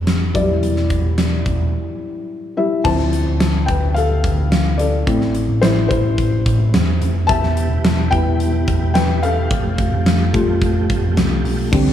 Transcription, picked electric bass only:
0.00 0.31 F1 medium
0.35 0.61 E1 medium
0.62 1.42 E1 medium
1.46 1.72 E1 medium
2.85 3.24 D2 medium
3.26 3.65 D2 medium
3.68 4.20 D2 medium
4.24 5.03 D2 medium
5.07 5.46 A1 medium
5.49 5.87 A1 medium
5.91 6.42 A1 medium
6.46 6.72 A1 medium
6.74 7.00 E2 medium
7.01 7.27 F1 medium
7.29 7.68 E1 loud
7.70 8.09 E1 loud
8.12 8.64 E1 medium
8.68 9.47 E1 medium
9.50 9.89 F1 loud
9.92 10.31 F1 medium
10.34 10.86 F1 loud
10.90 11.15 F1 medium
11.17 11.43 C2 medium
11.44 11.70 B1 medium
11.73 11.93 C2 loud

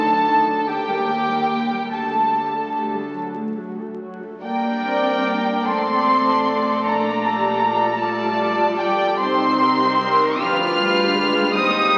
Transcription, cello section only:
0.00 0.67 D2 medium
0.68 1.92 D#2 medium
1.92 4.23 D2 medium
4.42 5.64 G3 medium
5.68 6.84 C4 medium
6.84 7.98 A#3 medium
7.98 8.77 A3 medium
8.79 9.20 G3 medium
9.19 10.38 C4 medium
10.41 11.54 F4 loud
11.54 11.97 D#4 loud

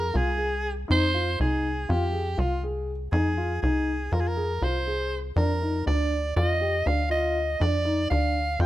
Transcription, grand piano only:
0.14 0.27 F4 medium
0.38 0.64 G#4 medium
0.88 1.01 D#4 medium
1.14 1.27 F4 soft
1.39 1.65 D#4 medium
1.89 2.02 F4 medium
2.12 2.26 G#4 medium
2.37 2.51 F4 soft
2.63 2.89 G#4 medium
3.12 3.25 D#4 medium
3.37 3.50 F4 medium
3.63 3.89 D#4 medium
4.12 4.25 F4 medium
4.37 4.50 G#4 medium
4.62 4.75 F4 soft
4.87 5.13 G#4 soft
5.36 5.49 D4 medium
5.62 5.75 D#4 soft
5.86 6.12 D4 medium
6.36 6.49 F4 medium
6.61 6.74 G4 medium
6.86 6.99 D4 medium
7.10 7.36 F4 medium
7.60 7.73 D4 medium
7.85 7.98 D#4 medium
8.10 8.36 D4 medium
8.60 8.66 F4 medium

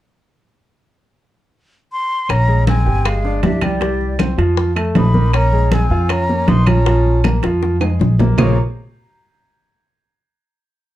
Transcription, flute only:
1.92 2.31 C6 medium
2.30 2.67 A#5 loud
2.68 3.08 G#5 medium
3.06 3.43 F5 medium
3.44 3.65 E5 medium
3.64 4.20 D5 medium
4.98 5.32 B5 medium
5.36 5.75 A#5 loud
5.74 6.13 G#5 medium
6.12 6.51 A#5 loud
6.49 6.70 C6 medium
6.68 7.25 A#5 medium
8.40 8.57 A#5 medium

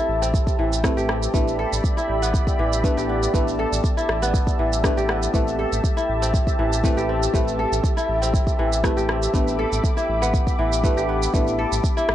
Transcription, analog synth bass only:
0.09 0.40 A1 loud
0.59 0.90 A1 medium
0.97 1.28 A1 loud
1.34 1.65 A1 loud
1.72 1.80 A1 medium
2.09 2.40 A1 loud
2.59 2.90 A1 medium
2.97 3.28 A1 loud
3.34 3.65 A1 loud
3.72 3.80 A1 medium
4.09 4.40 A1 loud
4.59 4.90 A1 medium
4.97 5.28 A1 loud
5.34 5.65 A1 loud
5.72 5.80 A1 medium
6.09 6.40 A1 loud
6.59 6.90 A1 medium
6.97 7.28 A1 loud
7.34 7.65 A1 loud
7.72 7.80 A1 loud
8.09 8.40 A1 loud
8.59 8.90 A1 medium
8.97 9.28 A1 medium
9.34 9.65 A1 loud
9.72 9.80 A1 loud
10.09 10.40 A1 loud
10.59 10.90 A1 medium
10.97 11.28 A1 loud
11.34 11.65 A1 loud
11.72 11.80 A1 medium
12.09 12.15 A1 loud

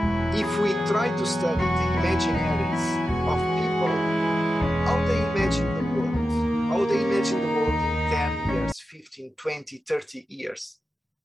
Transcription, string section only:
0.00 3.06 F#4 medium
0.00 3.03 B4 medium
0.00 6.10 F#5 medium
0.00 6.10 G#5 loud
3.07 6.10 C#4 medium
3.07 6.10 G#4 medium
6.13 8.72 D#4 medium
6.13 8.72 A#4 medium
6.13 8.72 G5 medium
6.13 8.72 A#5 loud

